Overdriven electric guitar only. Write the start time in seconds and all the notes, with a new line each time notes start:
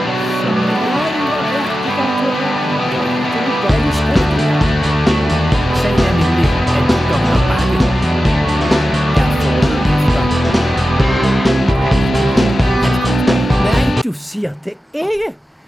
Already playing: D4
0.06 F#3
0.52 D4
0.74 B3
0.97 A3
1.19 D4
1.43 A3
1.65 D4
1.87 B3
2.34 D4
2.56 B3
2.78 B3
3.01 D4
3.24 B3
3.47 D4
3.70 A3
4.16 D4
4.37 A3
4.60 A3
4.83 D4
5.07 A3
5.31 D4
5.54 B3
5.99 D4
6.21 B3
6.44 B3
6.66 D4
6.88 B3
7.11 D4
7.34 F#3
7.81 D4
8.04 B3
8.26 A3
8.49 D4
8.74 A3
8.94 D4
9.18 B3
9.64 D4
9.87 B3
10.10 B3
10.32 D4
10.56 B3
10.77 D4
10.99 G3 C4 E4
11.22 G3 C4
11.44 G3 C4
11.67 G3 C4 E4
11.91 G3 C4
12.13 G3 C4 E4
12.37 G3 C4
12.59 B3 D4 G4
12.83 B3 D4 G4
13.05 B3 D4
13.27 B3 D4
13.50 B3 D4 G4
13.73 B3 D4
13.96 B3 D4 G4